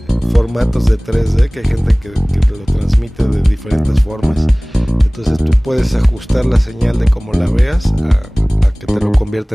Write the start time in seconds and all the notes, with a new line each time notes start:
0.09 A#1, closed hi-hat
0.22 A#1, closed hi-hat
0.35 kick, closed hi-hat
0.48 closed hi-hat
0.61 A#1, closed hi-hat
0.73 A#1, closed hi-hat
0.87 kick, closed hi-hat
0.99 closed hi-hat
1.12 F1, closed hi-hat
1.26 F1, closed hi-hat
1.38 kick, closed hi-hat
1.51 closed hi-hat
1.64 F1, closed hi-hat
1.77 F1, closed hi-hat
1.90 kick, closed hi-hat
2.03 closed hi-hat
2.16 F1, closed hi-hat
2.29 F1, closed hi-hat
2.42 kick, closed hi-hat
2.54 closed hi-hat
2.68 F1, closed hi-hat
2.81 F1, closed hi-hat
2.93 kick, closed hi-hat
3.07 closed hi-hat
3.20 C2, closed hi-hat
3.32 F1, closed hi-hat
3.45 kick, closed hi-hat
3.59 closed hi-hat
3.70 D#2, closed hi-hat
3.84 C#2, closed hi-hat
3.97 kick, closed hi-hat
4.10 closed hi-hat
4.23 D#2, closed hi-hat
4.36 D#2, closed hi-hat
4.49 kick, closed hi-hat
4.62 closed hi-hat
4.75 A#1, closed hi-hat
4.88 A#1, closed hi-hat
5.00 kick, closed hi-hat
5.13 closed hi-hat
5.26 D#2, closed hi-hat
5.39 D#2, closed hi-hat
5.52 kick, closed hi-hat
5.66 closed hi-hat
5.78 A#1, closed hi-hat
5.91 A#1, closed hi-hat
6.03 kick, closed hi-hat
6.17 closed hi-hat
6.29 A#1, closed hi-hat
6.42 A#1, closed hi-hat
6.56 kick, closed hi-hat
6.69 closed hi-hat
6.81 A#1, closed hi-hat
6.94 A#1, closed hi-hat
7.07 kick, closed hi-hat
7.20 closed hi-hat
7.33 F2, closed hi-hat
7.46 A#1, closed hi-hat
7.59 kick, closed hi-hat
7.72 kick, closed hi-hat
7.84 G#1, closed hi-hat
7.98 D#2, closed hi-hat
8.11 kick, closed hi-hat
8.24 closed hi-hat
8.36 G#1, closed hi-hat
8.50 G#1, closed hi-hat
8.62 kick, closed hi-hat
8.75 closed hi-hat
8.88 G#2, closed hi-hat
9.01 G#2, closed hi-hat
9.14 kick, closed hi-hat
9.27 closed hi-hat